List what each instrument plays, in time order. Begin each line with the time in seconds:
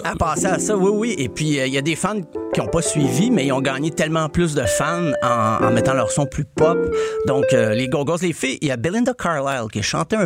0.36 upright piano F3 C4 D4
0.41 upright piano E4 G4
2.35 upright piano E4 A4
2.53 upright piano G4 C5
2.67 upright piano A4 D5
2.85 upright piano A4 E5
2.96 upright piano F3 A#3
3.01 upright piano D4 G4
3.05 upright piano B3
4.65 soft synth lead D5
5.59 upright piano F3 C4 D4 E4 G4, soft synth lead C5
6.57 upright piano F3 C4 D4 E4 A4
6.61 soft synth lead A#4
6.92 soft synth lead A4
7.43 soft synth lead C5